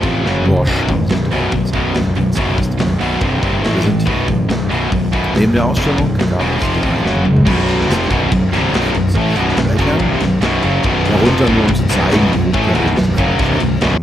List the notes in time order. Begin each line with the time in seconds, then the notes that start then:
0.03 A1 F2 C3 F3, kick, open hi-hat
0.25 F#1 F#2 C#3 F#3, snare
0.36 high tom
0.46 F#2 C#3, mid tom
0.57 floor tom
0.67 B0 B1 F#2 B2, kick, open hi-hat
0.88 A1 B1 F#2, kick, open hi-hat
1.10 B0 B1 F#2, snare, open hi-hat
1.31 B0 B1 F#2 B2, open hi-hat
1.52 B0 B1 F#2, kick, open hi-hat
1.73 B1 F#2 B2, kick, open hi-hat
1.95 B0 B1 F#2, snare, open hi-hat
2.15 B0 B1 F#2, open hi-hat
2.37 F#1 B1 F#2 B2, kick, open hi-hat
2.58 B1 F#2, kick, open hi-hat
2.79 B0 B1 F#2, snare, open hi-hat
3.00 B0 B1 F#2 B2, open hi-hat
3.21 C1 C2 G2 C3, kick, open hi-hat
3.42 G1 C2 G2 C3, kick, open hi-hat
3.63 A1 A2 E3 A3, snare, open hi-hat
3.85 A2 E3, open hi-hat
4.06 B0 B1 F#2 B2, kick, open hi-hat
4.27 A1 B1 F#2, kick, open hi-hat
4.49 B0 B1 F#2, snare, open hi-hat
4.70 B0 B1 F#2 B2, open hi-hat
4.92 B0 B1 F#2, kick, open hi-hat
5.13 B1 F#2 B2, kick, open hi-hat
5.33 B0 B1 F#2, snare, open hi-hat
5.54 B0 B1 F#2, open hi-hat
5.76 F#1 B1 F#2 B2, kick, open hi-hat
5.98 B1 F#2, kick, open hi-hat
6.18 B0 B1 F#2, snare, open hi-hat
6.40 E1 B1 F#2 B2, open hi-hat
6.62 F1 F2 C3 F3, kick, open hi-hat
6.82 A1 F2 C3 F3, kick, open hi-hat
7.04 F#1 F#2 C#3 F#3, snare
7.15 high tom
7.25 F#2 C#3, mid tom
7.37 floor tom
7.46 B0 B1 F#2 B2, kick, crash
7.68 ride
7.81 snare
7.89 F1 F2 C3 F3, snare, ride
8.10 B0 B1 F#2 B2, kick, ride
8.32 B0 B1 F#2, kick, ride
8.52 C1 C2 G2 C3, snare, ride
8.73 B0 B1 F#2 B2, snare, ride
8.94 B0 B1 F#2, ride
9.15 A1 A2 E3 A3, kick, ride
9.36 B0 B1 F#2 B2, ride
9.48 snare
9.57 B0 B1 F#2, snare, ride
9.78 F#1 F#2 C#3 F#3, kick, ride
9.99 C1 C2 G2 C3, kick, ride
10.20 B0 B1 F#2, snare, ride
10.42 B0 B1 F#2 B2, snare, ride
10.63 F#1 F#2 C#3 F#3, ride
10.83 B0 B1 F#2 B2, kick, ride
11.06 ride
11.17 snare
11.25 F1 F2 C3 F3, snare, ride
11.47 B0 B1 F#2 B2, kick, ride
11.68 B0 B1 F#2, kick, ride
11.90 C1 C2 G2 C3, ride
12.11 B0 B1 F#2 B2, snare, ride
12.32 B0 B1 F#2, ride
12.53 A1 A2 E3 A3, kick, ride
12.75 B0 B1 F#2 B2, ride
12.86 snare
12.96 B0 B1 F#2, snare, ride
13.18 F#1 F#2 C#3 F#3, kick, ride
13.39 C1 C2 G2 C3, kick, ride
13.59 B0 B1 F#2, ride
13.81 B0 B1 F#2 B2, snare, ride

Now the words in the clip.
Bosch haben sich dort mitsamt ihren Dienstleistungen präsentiert. Neben der Ausstellung gab es drei Bühnen mit insgesamt rund 140 Sprechern. Darunter nur um zu zeigen, wie hochkarätig die Veranstaltung waren.